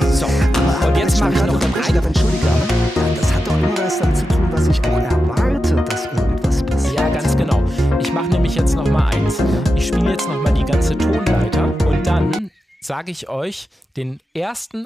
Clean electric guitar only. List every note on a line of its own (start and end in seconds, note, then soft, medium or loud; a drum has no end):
0.01 0.14 C4 medium
0.01 0.14 F4 medium
0.01 0.13 G#4 loud
0.15 muted clean electric guitar stroke medium
0.28 muted clean electric guitar stroke soft
0.41 0.52 C4 medium
0.41 0.52 F4 medium
0.41 0.52 G#4 medium
0.55 0.68 C4 medium
0.55 0.68 F4 medium
0.55 0.67 G#4 loud
0.68 muted clean electric guitar stroke soft
0.82 muted clean electric guitar stroke soft
0.95 1.06 C4 medium
0.95 1.06 F4 medium
0.95 1.05 G#4 medium
1.08 muted clean electric guitar stroke soft
1.22 muted clean electric guitar stroke medium
1.35 1.48 C4 loud
1.35 1.48 F4 loud
1.35 1.47 G#4 loud
1.49 muted clean electric guitar stroke soft
1.62 muted clean electric guitar stroke soft
1.75 1.87 C4 medium
1.75 1.88 F4 medium
1.75 1.88 G#4 medium
1.89 1.99 C4 medium
1.89 1.99 F4 medium
1.89 2.00 G#4 medium
2.02 muted clean electric guitar stroke soft
10.73 10.86 F#3 medium
10.73 10.86 A#3 medium
10.73 10.86 F4 medium
10.99 11.10 F#3 medium
10.99 11.10 A#3 medium
10.99 11.10 F4 medium
11.13 11.24 F#3 medium
11.13 11.23 A#3 medium
11.13 11.23 F4 medium
11.40 muted clean electric guitar stroke soft
11.53 11.66 F#3 medium
11.53 11.66 A#3 medium
11.53 11.65 F4 medium
11.80 muted clean electric guitar stroke soft
11.93 12.05 F#3 medium
11.93 12.06 A#3 medium
11.93 12.06 F4 medium
12.07 12.17 F#3 medium
12.07 12.17 A#3 medium
12.07 12.17 F4 medium
12.34 muted clean electric guitar stroke soft